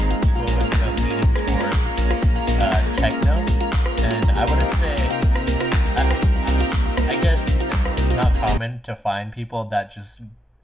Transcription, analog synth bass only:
Already playing: G#1
0.23 A#1
0.47 A#1
0.72 A#1
0.97 A#1
1.22 A#1
1.48 A#1
1.72 A#1
1.98 A#1
2.23 A#1
2.48 A#1
2.72 A#1
2.98 A#1
3.22 A#1
3.47 A#1
3.72 A#1
3.98 A#1
4.22 C2
4.47 C2
4.72 C2
4.97 C2
5.22 C2
5.47 C2
5.72 C2
5.98 C2
6.22 C2
6.47 C2
6.73 C2
6.97 C2
7.23 C2
7.47 C2
7.72 C2
7.97 C2
8.22 F1
8.47 F1

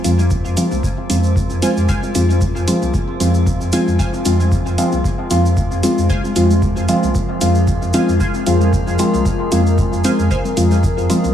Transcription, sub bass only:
0.04 F2
0.45 F2
0.72 C2
1.10 F2
1.50 F2
1.77 F2
2.15 F2
2.56 F2
2.82 C2
3.20 F2
3.61 F2
3.87 F2
4.25 F2
4.66 F2
4.93 C2
5.31 F2
5.71 F2
5.98 F2
6.36 F2
6.77 F2
7.03 C2
7.41 F2
7.82 F2
8.08 F2
8.47 F2
8.87 F2
9.14 C2
9.52 F2
9.93 F2
10.19 F2
10.57 F2
10.98 F2
11.24 C2

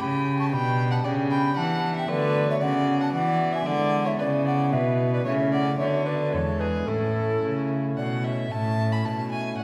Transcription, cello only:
0.00 C#3
0.53 B2
1.06 C#3
1.58 E3
2.10 D3
2.62 C#3
3.14 E3
3.66 D3
4.20 C#3
4.73 B2
5.26 C#3
5.80 D3
6.34 E2
6.88 A2
7.43 C#3
7.97 B2
8.52 A2
9.05 B2
9.59 A2

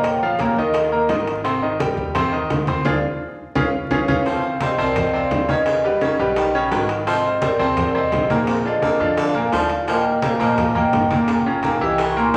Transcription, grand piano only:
Already playing: A#3 A#4 A#5
0.23 F3 F4 F5
0.40 A#2 A#3 A#4
0.58 D#3 D#4 D#5
0.92 A#3 A#4 A#5
1.10 D#3 D#4 D#5
1.44 C3 C4 C5
1.62 D#3 D#4 D#5
1.80 G3 G4 G5
2.15 C3 C4 C5
2.32 D#3 D#4 D#5
2.68 C4 C5 C6
2.85 D4 F4 G#4
3.56 C#4 F4 G#4
3.91 C#4 F4 G#4
4.08 C#4 F4 G#4
4.26 C3 C4 C5
4.61 C3 C4 C5
4.78 C3 C4 C5
5.13 C3 C4 C5
5.48 C#3 C#4 C#5
5.84 G3 G4 B4
6.01 C#3 C#4 C#5
6.19 G3 G4 B4
6.55 C#3 C#4 C#5
6.71 D#3 B4 G5
7.07 C3 C4 C5
7.41 C3 C4 C5
7.59 C3 C4 C5
7.95 C3 C4 C5
8.30 A#2 A#3 A#4
8.65 D3 D4 F4
8.82 A#2 A#3 A#4
9.00 D3 D4 F4
9.34 A#2 A#3 A#4
9.52 D3 D4 F4
9.88 A#2 A#3 A#4
10.22 A#2 A#3 A#4
10.39 A#2 A#3 A#4
10.75 A#2 A#3 A#4
11.10 A#2 A#3 A#4
11.46 C#3 C#4 F4
11.63 A#2 A#3 A#4
11.81 E3 E4 G4
12.16 A#2 A#3 A#4

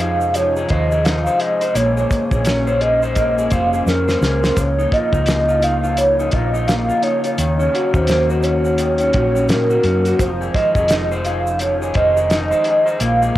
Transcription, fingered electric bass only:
Already playing: F2
0.70 D#2
1.75 A#1
2.31 A#1
3.52 F1
3.86 F2
4.21 C#2
4.57 C#2
5.13 C#2
6.33 A#1
7.38 D#2
7.94 D#2
9.14 A#1
9.49 A#2
9.84 F#2
10.19 F1
10.75 F1
11.95 F1
13.01 A#1

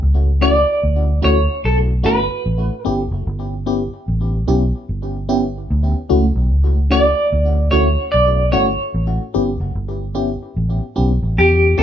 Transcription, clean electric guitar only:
0.42 D5
1.24 C#5
1.65 A4
2.06 B4
2.86 A4
6.92 D5
7.71 C#5
8.12 D5
8.52 C#5
11.38 G4
11.79 A4

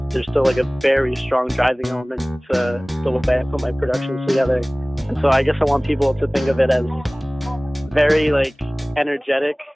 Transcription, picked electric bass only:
Already playing: C#2
0.28 A#1
0.63 C#2
0.96 A#1
1.49 B1
1.84 B2
2.18 D#2
2.53 F#2
2.89 D#2
3.24 C#2
3.93 C#3
4.45 C#2
4.98 G#1
5.15 D#2
5.32 G#1
5.66 G#1
5.84 G#1
6.36 D#2
7.05 A#1
7.22 C#2
7.91 A#1
8.27 C#2
8.61 A#1

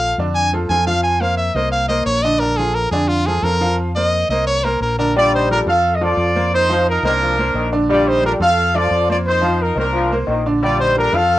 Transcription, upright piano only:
Already playing: F3 F4 A4
0.19 D3 D4 D5
0.53 F3 F4 A4
0.71 F3 F4 A4
0.87 F3 F4 F5
1.20 A#3 A#4 C5
1.56 A#3 A#4 C5
1.89 A#3 A#4 C5
2.24 D3 D4 D5
2.42 D3 D4 D5
2.59 F3 F4 A4
2.93 D3 D4 D5
3.27 F3 F4 A4
3.44 F3 F4 A4
3.61 F3 F4 F5
3.96 A#3 A#4 C5
4.31 A#3 A#4 C5
4.65 A#3 A#4 C5
4.99 D3 D4 D5
5.16 D3 D4 D5
5.50 F3 F4 A4
5.67 F3 F4 A4
6.01 F3 F4 A4
6.35 A#3 A#4 C5
6.70 F3 F4 F5
7.04 A#3 A#4 C5
7.39 A#3 A#4 C5
7.72 D3 D4 D5
7.89 D3 D4 D5
8.23 F3 F4 A4
8.41 F3 F4 A4
8.75 F3 F4 A4
9.10 A#3 A#4 C5
9.43 F3 F4 F5
9.77 A#3 A#4 C5
10.12 A#3 A#4 C5
10.46 D3 D4 D5
10.62 D3 D4 D5
10.96 F3 F4 A4
11.14 F3 F4 A4

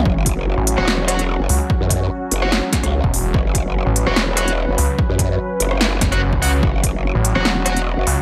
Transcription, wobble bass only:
0.05 F#1
0.37 F#1
0.78 E1
1.40 F#1
1.81 F#2
2.32 F#1
2.83 C#2
3.34 F#1
3.66 F#1
4.07 E1
4.68 F#1
5.09 F#2
5.60 F#1
6.63 F#1
6.94 F#1
7.36 E1
7.97 F#1

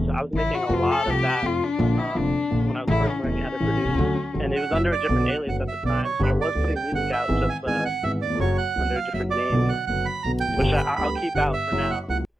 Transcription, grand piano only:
Already playing: E1 E2 C#3 E3 A3 E4
0.33 A1 A2 C#3 E3 A3 E4
0.69 F2 C3 F3 A3 F4
1.05 C2 C3 F3 A3 F4
1.42 F2 C3 F3 A3 F4
1.78 A#1 A#2 D3 F3 A#3 F4
2.15 F1 F2 D3 F3 A#3 F4
2.51 A#1 A#2 D3 F3 A#3 F4
2.87 A1 A2 C#3 E3 A3 E4
3.23 E1 E2 C#3 E3 A3 E4
3.60 A1 A2 C#3 E3 A3 E4
3.84 B1
3.88 C2
3.93 C#2
3.99 D2 D3 F#3 A3 F#4
4.34 A1 A2 D3 F#3 A3 F#4
4.71 F#2 C#3 F#3 A#3 E4
5.09 B1 B2 D3 F#3 B3 F#4
5.46 F#1 F#2 D3 F#3 B3 F#4
5.83 B1 B2 D3 F#3 B3 F#4
6.20 G1 G2 D3 G3 B3 G4
6.55 D2 D3 G3 B3 G4
6.92 G1 G2 D3 G3 B3 G4
7.28 G#1 G#2 E3 G#3 B3 G#4
7.66 G#1 G#2 E3 G#3 B3 G#4
8.03 G#1 G#2 E3 G#3 B3 G#4
8.25 D#2
8.30 E2
8.35 F2
8.39 F#2 C#3 F#3 A#3 F#4
8.76 C#2 C#3 F#3 A#3 F#4
9.13 F#2 C#3 F#3 A#3 F#4
9.52 B1 B2 D3 F#3 B3 F#4
9.89 F#1 F#2 D3 F#3 B3 F#4
10.25 B1 B2 D3 F#3 B3 F#4
10.48 E2
10.54 F2 F#2
10.62 G1 G2 D3 G3 B3 G4
10.98 D2 D3 G3 B3 G4
11.35 G1 G2 D3 G3 B3 G4
11.72 F#2 C#3 F#3 A#3 E4
12.08 C#2 C#3 F#3 A#3 E4

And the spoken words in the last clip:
So I was making a lot of that um, when I was first learning how to produce, and it was under a different alias at the time. So I was putting music out just uh, under a different name, which I, I'll keep out for now.